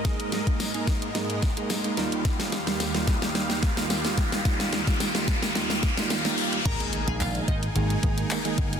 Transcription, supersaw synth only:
\new Staff \with { instrumentName = "Supersaw synth" } { \time 4/4 \key ees \mixolydian \tempo 4 = 109 <aes, aes bes' ees''>2.~ <aes, aes bes' ees''>8 <ees, ees g' f''>8~ | <ees, ees g' f''>1~ | <ees, ees g' f''>1 | <ees' aes' bes' aes''>1 | }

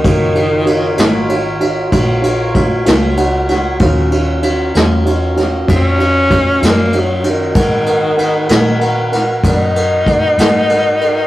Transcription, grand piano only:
\new Staff \with { instrumentName = "Grand piano" } { \time 12/8 \key ees \minor \tempo 4. = 64 <ges' des'' f''>8 <ges' des'' f''>8 <ges' des'' f''>8 <ges' des'' f''>8 <ges' des'' f''>8 <ges' des'' f''>8 <ges' des'' f''>8 <ges' des'' f''>8 <ges' des'' f''>8 <ges' des'' f''>8 <ges' des'' ges''>8 <ges' des'' ges''>8 | <ges' des'' f''>8 <ges' des'' f''>8 <ges' des'' f''>8 <ges' des'' f''>8 <ges' des'' f''>8 <ges' des'' f''>8 <ges' des'' f''>8 <ges' des'' f''>8 <ges' des'' f''>8 <ges' des'' f''>8 <ges' des'' f''>8 <ges' des'' f''>8 | <bes' ces'' ges''>8 <bes' ces'' ges''>8 <bes' ces'' ges''>8 <bes' ces'' ges''>8 <bes' ces'' ges''>8 <bes' ces'' ges''>8 <bes' ces'' ges''>8 <bes' ces'' ges''>8 <bes' ces'' ges''>8 <bes' ces'' ges''>8 <bes' ces'' ges''>8 <bes' ces'' ees''>8 | }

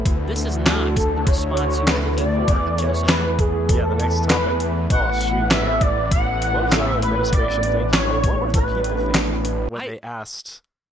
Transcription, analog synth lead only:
\new Staff \with { instrumentName = "Analog synth lead" } { \time 4/4 \key a \major \tempo 4 = 99 r4 a'4 cis''4 b'8 d''8~ | d''8 cis''8 b'8 gis'8 a'4 b'8. r16 | fis''4 e''8 d''8 fis''4 e''8 b'8 | d''4 cis''4 b'4. r8 | }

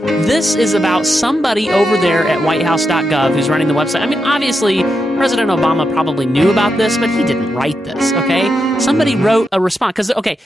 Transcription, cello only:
\new Staff \with { instrumentName = "Cello" } { \time 4/4 \key aes \mixolydian \tempo 4 = 76 ees'8 ees'4 r8 ges'8 f'8 ees'4 | des'2. r4 | bes8 bes4 r8 des'8 c'8 bes4 | }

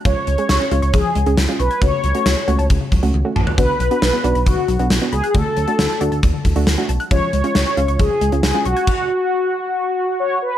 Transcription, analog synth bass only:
\new Staff \with { instrumentName = "Analog synth bass" } { \clef bass \time 4/4 \key cis \phrygian \tempo 4 = 136 cis,16 r16 cis,16 r16 cis,16 r16 cis,16 cis,16 cis,16 r16 cis,16 cis,16 cis,16 r16 b,,16 r16 | cis,16 r16 cis,16 r16 cis,16 r16 cis,16 cis,16 cis,16 r16 cis,16 cis,16 cis,16 r16 a,,16 r16 | b,,16 r16 b,,16 r16 b,,16 r16 b,,16 b,,16 b,,16 r16 b,,16 b,,16 b,,16 r16 cis,16 r16 | d,16 r16 d,16 r16 d,16 r16 d,16 d,16 d,16 r16 d,16 d,16 d,16 r16 b,,16 r16 |
cis,16 r16 cis,16 r16 cis,16 r16 cis,16 cis,16 cis,16 r16 cis,16 cis,16 cis,16 r16 b,,16 r16 | r1 | }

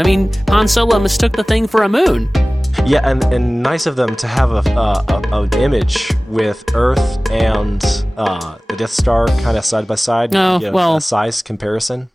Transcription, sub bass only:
\new Staff \with { instrumentName = "Sub bass" } { \clef bass \time 4/4 \key c \minor \tempo 4 = 104 g,,8. aes,,8. g,,8 r4. g,,8 | c,8. bes,,8. c,8 r4. c,8 | aes,,8. bes,,8. aes,,8 r4. c,8 | f,,8. f,,8. g,,8 r4. g,,8 |
c,8 r2. r8 | }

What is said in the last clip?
I mean, Han Solo mistook the thing for a moon. yeah, and and nice of them to have a, a, a an image with Earth and uh, the Death Star kind of side by side. No, well- a size comparison.